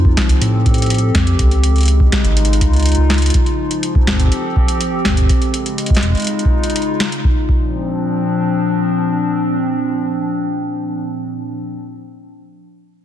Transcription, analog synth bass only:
Already playing: F2
0.29 C2
0.41 A2
1.15 F2
1.39 C#2
2.24 G#1
2.61 C#2
2.98 C#2

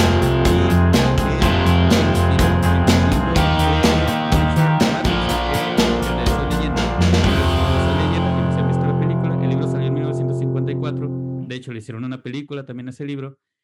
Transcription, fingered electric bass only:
Already playing: F1
0.21 C2
0.46 F1
0.71 F2
0.94 C2
1.18 C2
1.42 F1
1.65 F2
1.92 F1
2.15 F1
2.39 F1
2.63 F1
2.86 F1
3.11 C2
3.36 D#2
3.58 D#2
3.84 D#2
4.07 A#2
4.32 D#2
4.56 D#3
4.81 A#2
5.05 A#1
5.30 A#1
5.55 A#2
5.78 A#1
6.02 A#1
6.27 A#1
6.50 A#1
6.74 A#1
6.98 F2
7.24 F1

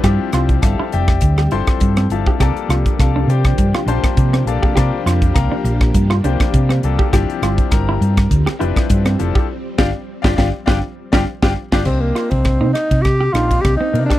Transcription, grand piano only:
0.04 F3 C4 D4 E4 G4
0.62 A4 E5 F5 A5
0.93 G4 D5 E5 G5
1.52 F3 C4 D4 E4 A4 C5 G5 A5 C6
2.11 F3 C4 D4 E4 A4 E5 F5 A5
2.41 G3 A#3 D4 F4 A4 D5 A5 A#5 D6
3.00 A4 D5 F5 A5
3.29 G4 C5 D5 G5
3.88 G3 A#3 D4 F4 C5 G5 A5 C6
4.47 G3 A#3 D4 F4 A4 D5 F5 A5
4.77 G3 A#3 D4 F4 C5 D5 A5 A#5 D6
5.34 A#4 F5 G5 A#5
6.24 G3 A#3 D4 F4 G4 C5 D5 G5
6.84 G3 A#3 D4 F4 A4
7.13 F3 C4 D4 E4 G4
7.71 A#4 A#5
8.59 F3 C4 D4 E4 G4 B4 D5 E5 G5
9.19 F3 C4 D4 E4 A4
9.78 D4 F4 G4 D5 F5 G5
10.22 D4 F4 G4 D5 F5 G5
10.36 D4 F4 G4 D5 F5 G5
10.66 D4 F4 G4 D5 F5 G5
11.12 D4 F4 G4 D5 F5 G5
11.43 D4 F4 G4 D5 F5 G5
11.73 D4 F4 G4 D5 F5 G5
11.86 A#3 C4 D4 D#4 G4
13.34 A#3 C4 D4 D#4 G4
13.93 A#3 C4 D4 D#4 A#4

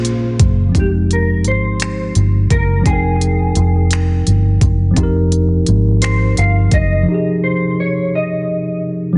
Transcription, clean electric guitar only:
Already playing: F4
0.80 G4
1.13 A#4
1.48 C5
2.51 A#4
2.86 G#4
6.02 C5
6.38 F5
6.74 D#5
7.44 C5
7.80 C#5
8.15 D#5

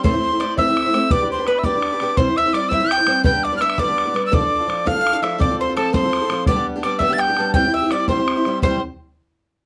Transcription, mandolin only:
0.04 C5
0.40 D5
0.59 E5
1.11 D5
1.48 B4
1.64 D5
2.17 C5
2.38 E5
2.55 D5
2.73 E5
2.92 G5
3.26 G5
3.45 D5
3.62 E5
3.79 D5
4.33 D5
4.87 F5
5.01 F5
5.13 F5
5.23 E5
5.41 D5
5.61 C5
5.76 A4
5.94 C5
6.47 D5
6.83 D5
6.99 E5
7.18 G5
7.54 G5
7.74 E5
7.91 D5
8.09 C5
8.63 C5

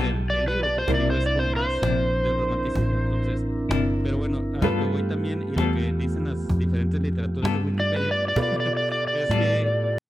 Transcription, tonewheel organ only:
Already playing: B3 F4 G4 A5
0.89 C4 D4 E4 A#4
4.61 A3 B3 F4 G4
8.36 B3 F4 G4 A4

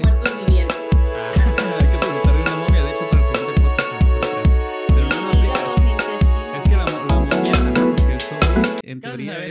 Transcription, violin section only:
0.04 E4 G#4 A4 B4 C#5
3.35 D#4 F#4
5.11 G#4
7.10 A3 E4 G#4 B4

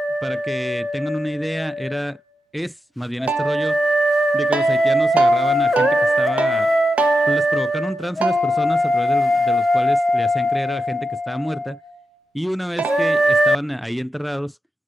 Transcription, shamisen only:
3.28 D4
4.52 E4
5.17 F4
5.76 D4
6.38 E4
6.98 D4
8.21 F4
12.79 E4
12.85 D4

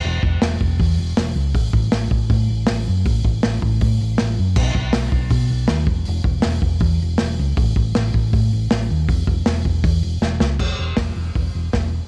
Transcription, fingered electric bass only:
0.04 E1
0.23 E1
0.42 E1
0.61 E1
0.79 E2
0.99 E1
1.17 E1
1.36 C#2
1.54 A1
1.74 A1
1.93 A1
2.11 A1
2.30 A2
2.50 A1
2.69 A1
2.88 F#2
3.05 A1
3.25 A1
3.44 A1
3.62 A1
3.81 A2
4.01 A1
4.20 A1
4.39 F#2
4.56 B1
4.75 B1
4.94 B1
5.12 B1
5.31 B2
5.50 B1
5.69 D#2
5.87 E1
6.08 E1
6.24 E1
6.45 E1
6.62 E1
6.81 E2
7.02 E1
7.21 E1
7.39 C#2
7.57 A1
7.76 A1
7.96 A1
8.14 A1
8.34 A2
8.53 A1
8.72 A1
8.90 D#2
9.09 E1
9.28 E1
9.46 E1
9.66 E1
9.84 E2
10.03 E1
10.21 E1
10.40 C#2
10.60 E1
10.79 E1
10.97 E1
11.16 E1
11.35 E1
11.55 E1
11.74 E1

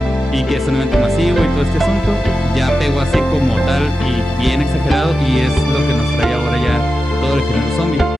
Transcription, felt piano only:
Already playing: E4 E5
0.92 D4 D5
1.36 C4 C5
1.80 E4 E5
2.68 D4 D5
3.13 C4 C5
3.57 C4 C5
4.91 G4 G5
6.23 F4 F5
7.99 F4 F5

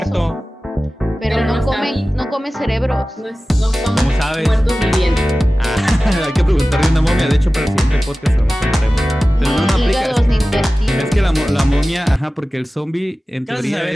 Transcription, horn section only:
4.69 F#3 F#4
4.93 B3 B4
6.12 D4 D5
6.59 B3 B4
6.72 B3 B4
8.50 F#3 F#4
8.73 B3 B4
8.97 A3 A4
9.10 A3 A4
9.21 E3 E4
9.45 G3 G4
10.29 D#3 D#4
10.40 D#3 D#4

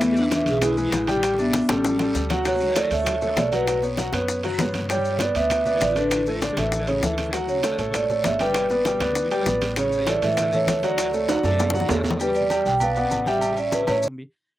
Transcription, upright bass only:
Already playing: E2
0.46 B1
0.92 A1
1.69 A1
2.15 D2
2.91 D2
3.37 B1
4.13 F#2
4.59 G2
5.35 D2
5.80 A1
6.57 A1
7.02 D2
7.78 A1
8.24 G1
9.00 D2
9.46 A1
10.22 A2
10.67 D2
11.44 F#2
11.90 E2
12.66 B1
13.11 A1
13.87 A2

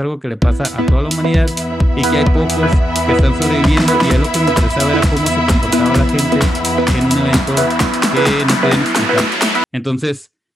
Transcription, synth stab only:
0.42 B3 E4 B4
0.78 B3 E4 B4
1.24 B3 E4 B4
2.03 B3 E4 B4
2.26 B3 E4 B4
2.63 B3 E4 B4
3.09 B3 E4 B4
3.88 B3 E4 B4
4.11 B3 B4
4.47 B3 E4 B4
4.94 B3 E4 B4
5.73 B3 E4 B4
5.96 B3 E4 B4
6.32 B3 E4 B4
6.78 B3 E4 B4
7.57 B3 E4 B4
7.80 B3 E4 B4
8.17 B3 E4 B4
8.63 B3 E4 B4
8.73 B3 E4 B4
9.09 B3 E4 B4
9.55 B3 E4 B4

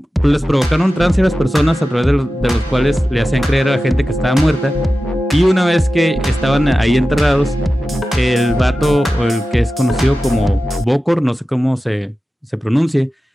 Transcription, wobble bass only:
0.16 F1
0.39 F1
0.99 F1
2.40 F1
2.63 F1
2.87 F#1
3.10 F1
3.34 F1
3.91 F1
4.14 F1
4.74 F1
6.15 F1
6.38 F1
6.62 F1
6.85 F#1
7.32 F1
7.66 F1
7.89 F1
8.49 F1
9.90 F1
10.13 F1
10.37 F#1
10.60 F1

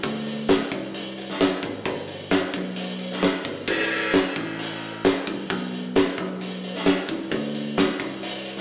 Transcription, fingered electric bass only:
0.04 D2
0.71 C2
1.63 G#1
1.85 G1
2.54 B1
3.45 G1
3.68 C2
4.36 A1
5.28 C2
5.50 B1
6.18 B1
7.09 C2
7.31 D2
7.99 C2

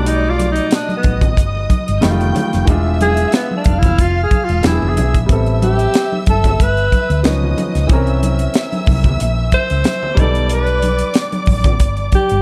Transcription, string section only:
Already playing: D5 D6
0.71 D#5 D#6
2.02 G5 G6
2.69 E5 E6
3.65 F5 F6
4.64 E5 E6
5.28 E5 E6
7.25 D#5 D#6
7.90 E5 E6
10.18 D5 D6

